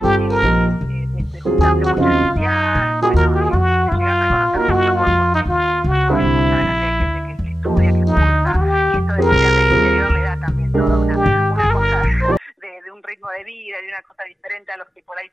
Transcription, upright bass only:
X:1
M:4/4
L:1/8
Q:"Swing" 1/4=155
K:Eblyd
V:1 name="Upright bass" clef=bass
G,,,2 B,,,2 C,,2 D,,2 | E,,2 (3F,, E,, _D,, _G,,2 B,,2 | E,,2 F,,2 _G,,2 B,, z | _G,,2 F,,2 E,,2 _D,,2 |
C,,2 B,,,2 D,,2 =E,,2 | [K:Fdor] F,,2 D,,2 E,,2 F,,2 | C,,2 E,,2 D,,2 C,,2 | B,,,2 A,,,2 G,,,2 B,,,2 |]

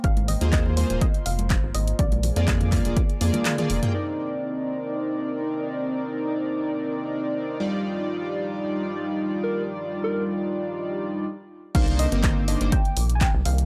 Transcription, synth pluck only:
X:1
M:4/4
L:1/16
Q:1/4=123
K:Cm
V:1 name="Synth pluck"
f2 e2 e2 c2 e2 f4 e2 | d12 z4 | z16 | z16 |
z16 | z16 | f2 e4 e2 g3- g/2 a/2 g2 f2 |]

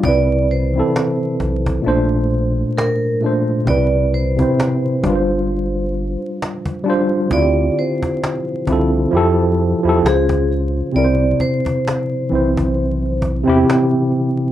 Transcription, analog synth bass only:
X:1
M:4/4
L:1/16
Q:"Swing 16ths" 1/4=66
K:C
V:1 name="Analog synth bass" clef=bass
C,,4 z2 B,,,2 _B,,,4 z4 | C,,4 z2 G,,,4- G,,, z4 z | D,,2 z4 C,,2 F,,3 E,, _D,,4 | C,,2 z4 B,,,4- B,,, E,, z4 |]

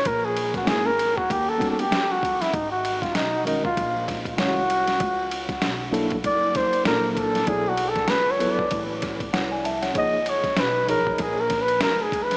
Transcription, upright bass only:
X:1
M:4/4
L:1/16
Q:"Swing 16ths" 1/4=97
K:Blyd
V:1 name="Upright bass" clef=bass
A,,,4 G,,,4 D,,4 C,,3 z | G,,,4 B,,,4 A,,,4 ^B,,,4 | C,,4 B,,,4 F,,,4 A,,,4 | B,,,4 C,,4 =A,,,4 ^B,,,4 |
C,,4 B,,,4 A,,,4 E,,,4 |]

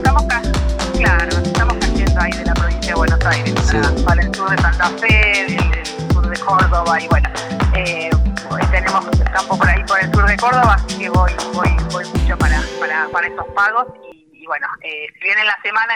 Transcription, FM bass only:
X:1
M:4/4
L:1/16
Q:"Swing 16ths" 1/4=119
K:Am
V:1 name="FM bass" clef=bass
A,,,2 z A,,,3 z G,,, z2 E,, z3 G,,, A,,,- | A,,,2 z A,,,3 z A,,, z A,,3 E,, z D,, A,,, | z16 | z16 |
z16 | z16 | A,,, z A,,,2 z12 |]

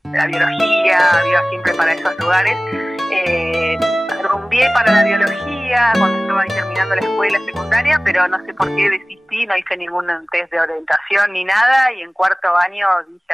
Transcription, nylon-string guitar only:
X:1
M:4/4
L:1/8
Q:1/4=112
K:Dm
V:1 name="Nylon-string guitar"
D,2 [A,DF]2 A,,2 [A,DF]2 | A,,2 [A,^CE]2 E,,2 [A,CE]2 | E,,2 [G,B,E]2 E,,2 [G,B,E]2 | A,,2 [A,^CE]2 E,,2 [A,CE]2 |
[D,A,DFA] z6 z |]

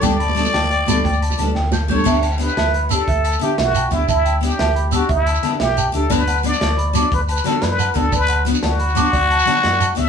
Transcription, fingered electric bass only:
X:1
M:12/8
L:1/8
Q:3/8=119
K:Edor
V:1 name="Fingered electric bass" clef=bass
D,,3 D,,2 D,, D,,2 D,, D,,3 | D,,3 D,,3 D,,2 D, B,,,2 D,, | D,,3 D,,3 D,,2 D, B,,,2 D,, | D,,3 D,,3 D,,2 D, F,,2 D,, |
D,,3 D,,3 D,,2 D, F,,2 D,, |]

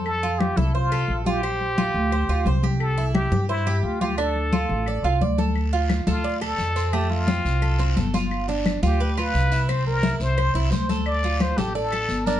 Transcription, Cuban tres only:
X:1
M:4/4
L:1/8
Q:1/4=174
K:F
V:1 name="Cuban tres"
A F2 A c A2 F | C2 F2 c F c G- | G E2 G c G2 F | D2 F2 d F d A- |
A F2 A d A2 C | A,2 C2 A C A F- | F D2 F =B F2 E | C2 E2 c E c A- |
A F2 A d A2 D |]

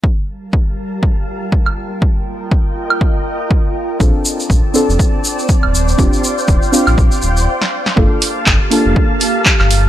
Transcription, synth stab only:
X:1
M:4/4
L:1/8
Q:"Swing 16ths" 1/4=121
K:Gm
V:1 name="Synth stab"
z8 | z8 | [CDFA]3 [CDFA]4 z | [CDFG]3 [CDFG]3 z2 |
[B,DFA]3 [B,DFA]4- [B,DFA] |]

